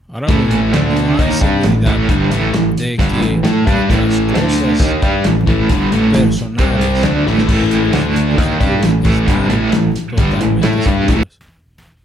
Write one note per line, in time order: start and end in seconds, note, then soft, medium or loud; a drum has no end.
0.27 0.71 A1 medium
0.27 0.72 A2 medium
0.27 0.72 E3 loud
0.27 0.72 A3 medium
0.27 kick loud
0.27 closed hi-hat medium
0.51 closed hi-hat medium
0.72 1.15 D2 medium
0.72 1.17 D3 medium
0.72 1.18 A3 medium
0.72 1.18 D4 loud
0.72 snare loud
0.72 closed hi-hat loud
0.96 snare soft
0.96 closed hi-hat medium
1.18 1.39 D#2 medium
1.18 1.40 D#3 loud
1.18 1.39 A#3 medium
1.18 1.40 D#4 loud
1.18 kick loud
1.18 closed hi-hat medium
1.31 snare soft
1.40 1.62 G2 medium
1.40 1.62 G3 medium
1.40 1.62 D4 medium
1.40 1.63 G4 loud
1.40 kick loud
1.40 closed hi-hat medium
1.63 1.85 A1 medium
1.63 1.82 A2 medium
1.63 1.82 E3 medium
1.63 snare loud
1.63 closed hi-hat medium
1.85 2.07 A1 medium
1.85 2.07 A2 medium
1.85 2.08 E3 loud
1.85 2.08 A3 loud
1.85 kick loud
1.85 closed hi-hat medium
2.09 2.30 G1 medium
2.09 2.30 G2 medium
2.09 2.29 D3 medium
2.09 2.30 G3 loud
2.09 kick loud
2.09 closed hi-hat medium
2.30 2.52 A1 medium
2.30 2.52 A2 medium
2.30 2.52 E3 medium
2.30 2.53 A3 medium
2.30 closed hi-hat medium
2.53 2.74 A1 medium
2.53 2.71 A2 medium
2.53 2.72 E3 medium
2.53 snare loud
2.53 closed hi-hat medium
2.77 closed hi-hat medium
2.98 3.20 G1 medium
2.98 3.20 G2 medium
2.98 3.19 D3 loud
2.98 3.20 G3 medium
2.98 kick loud
2.98 closed hi-hat medium
3.12 snare soft
3.20 3.42 A1 medium
3.20 3.39 A2 medium
3.20 3.39 E3 medium
3.20 closed hi-hat medium
3.43 3.64 A2 medium
3.43 3.65 A3 medium
3.43 3.66 E4 medium
3.43 3.66 A4 loud
3.43 snare loud
3.43 closed hi-hat medium
3.66 3.88 G2 medium
3.66 3.88 G3 medium
3.66 3.88 D4 medium
3.66 3.88 G4 loud
3.66 kick loud
3.66 closed hi-hat medium
3.89 4.31 A1 loud
3.89 4.33 A2 medium
3.89 4.33 E3 medium
3.89 4.33 A3 loud
3.89 kick loud
3.89 closed hi-hat medium
4.13 closed hi-hat medium
4.33 4.76 D2 medium
4.33 4.78 D3 medium
4.33 4.78 A3 medium
4.33 4.78 D4 loud
4.33 snare loud
4.33 closed hi-hat medium
4.58 closed hi-hat medium
4.79 5.00 D#2 medium
4.79 5.01 D#3 medium
4.79 5.01 A#3 medium
4.79 5.01 D#4 loud
4.79 kick loud
4.79 closed hi-hat medium
5.01 5.23 G2 medium
5.01 5.23 G3 medium
5.01 5.24 D4 medium
5.01 5.24 G4 loud
5.01 kick loud
5.01 closed hi-hat medium
5.24 5.45 A1 medium
5.24 5.42 A2 medium
5.24 5.42 E3 medium
5.24 snare loud
5.24 closed hi-hat loud
5.46 5.68 A1 medium
5.46 5.68 A2 medium
5.46 5.68 E3 medium
5.46 5.68 A3 loud
5.46 kick loud
5.46 closed hi-hat medium
5.69 5.90 G1 loud
5.69 5.91 G2 medium
5.69 5.91 D3 medium
5.69 5.91 G3 medium
5.69 kick loud
5.69 closed hi-hat loud
5.91 6.13 A1 medium
5.91 6.13 A2 medium
5.91 6.13 E3 medium
5.91 6.14 A3 medium
5.91 closed hi-hat medium
6.14 6.35 A1 medium
6.14 6.32 A2 medium
6.14 6.32 E3 medium
6.14 snare loud
6.14 closed hi-hat loud
6.37 snare soft
6.37 closed hi-hat medium
6.58 7.01 C2 medium
6.58 7.03 C3 medium
6.58 7.03 G3 medium
6.58 7.03 C4 loud
6.58 kick loud
6.58 closed hi-hat medium
6.81 closed hi-hat medium
7.03 7.25 D2 medium
7.03 7.25 D3 medium
7.03 7.25 A3 loud
7.03 7.26 D4 loud
7.03 snare loud
7.03 closed hi-hat medium
7.26 7.47 A1 medium
7.26 7.45 A2 medium
7.26 7.46 E3 medium
7.26 7.46 A3 medium
7.26 snare medium
7.38 snare medium
7.46 7.90 A1 loud
7.46 7.91 A2 medium
7.46 7.92 E3 medium
7.46 7.91 A3 loud
7.46 kick loud
7.46 closed hi-hat medium
7.46 crash medium
7.71 closed hi-hat medium
7.92 8.35 D2 medium
7.92 8.37 D3 medium
7.92 8.37 A3 medium
7.92 8.37 D4 loud
7.92 snare loud
7.92 closed hi-hat medium
8.16 closed hi-hat medium
8.37 8.59 D#2 medium
8.37 8.60 D#3 medium
8.37 8.59 A#3 loud
8.37 8.58 D#4 loud
8.37 kick loud
8.37 closed hi-hat medium
8.59 8.82 G2 medium
8.59 8.81 G3 medium
8.59 8.82 D4 medium
8.59 8.82 G4 loud
8.59 kick loud
8.59 closed hi-hat medium
8.81 9.04 A1 medium
8.81 9.00 A2 medium
8.81 9.01 E3 medium
8.81 snare loud
8.81 closed hi-hat medium
9.03 9.26 A1 medium
9.03 9.26 A2 medium
9.03 9.26 E3 medium
9.03 9.27 A3 loud
9.03 kick loud
9.03 closed hi-hat medium
9.26 9.49 G1 medium
9.26 9.49 G2 medium
9.26 9.48 D3 medium
9.26 9.48 G3 loud
9.26 kick loud
9.26 closed hi-hat loud
9.48 9.70 A2 medium
9.48 9.71 E3 medium
9.48 9.72 A3 loud
9.48 closed hi-hat medium
9.52 9.72 A1 medium
9.72 9.95 A1 medium
9.72 9.90 A2 medium
9.72 9.91 E3 medium
9.72 snare loud
9.72 closed hi-hat loud
9.96 snare soft
9.96 closed hi-hat medium
10.17 10.39 G1 medium
10.17 10.39 G2 loud
10.17 10.39 D3 medium
10.17 10.39 G3 loud
10.17 kick loud
10.17 closed hi-hat medium
10.30 snare soft
10.39 10.62 A1 medium
10.39 10.58 A2 medium
10.39 10.58 E3 medium
10.39 closed hi-hat medium
10.61 10.84 A2 medium
10.61 10.84 A3 medium
10.61 10.84 E4 medium
10.61 10.85 A4 loud
10.61 snare loud
10.61 closed hi-hat medium
10.85 11.07 G2 medium
10.85 11.07 G3 medium
10.85 11.08 D4 medium
10.85 11.08 G4 loud
10.85 kick loud
10.85 closed hi-hat medium
11.08 11.23 A1 loud
11.08 11.23 A2 medium
11.08 11.23 E3 loud
11.08 11.23 A3 loud
11.08 kick loud
11.08 closed hi-hat medium